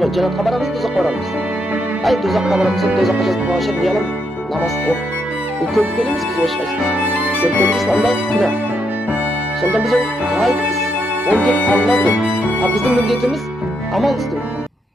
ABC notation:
X:1
M:3/4
L:1/8
Q:1/4=160
K:D
V:1 name="Violin"
d6- | d6 | d4 e2 | f4- f z |
f3 c' b g | a6 | f a =c' d' ^c' b | b2 a2 z2 |
f3 c' b2 | a6 | f3 b c' b | c'2 d'2 z2 |
[K:Cmix] A4 d2 |]
V:2 name="Cello"
F,3 C B,2 | A,6 | F,3 B, C2 | C2 D2 z2 |
A2 B4 | A2 F4 | A4 G2 | F2 E F G A |
A6 | F2 A2 F2 | D4 E2 | F4- F z |
[K:Cmix] F, A, B, C B,2 |]
V:3 name="Grand piano"
D,, [DAd]2 [DAd]2 [DAd] | F,, [DAd]2 [DAd]2 [DAd] | F,, [DA=c] G,, [DGB] A,, [A,EA] | D,, [A,FA]2 [A,FA]2 [A,FA] |
[D,,A,Ad]6 | [F,,A,Ad]6 | [F,,=CAd]4 [G,,B,Gd]2 | [A,,DFd]2 [A,,DFd]2 [A,,EAc]2 |
[D,,DAd]6 | [F,,DAd]6 | [F,,DA=c]2 [G,,DGB]2 [A,,A,EA]2 | [D,,A,FA]2 [D,,A,FA]4 |
[K:Cmix] D,, A,, A, D A D |]
V:4 name="Viola"
A6- | A6 | =c2 B2 A2- | A4- A z |
D2 E2 D2 | D E3 D C | D6 | D4 C z |
D6- | D6 | D2 D2 E2 | F2 B A G F |
[K:Cmix] z6 |]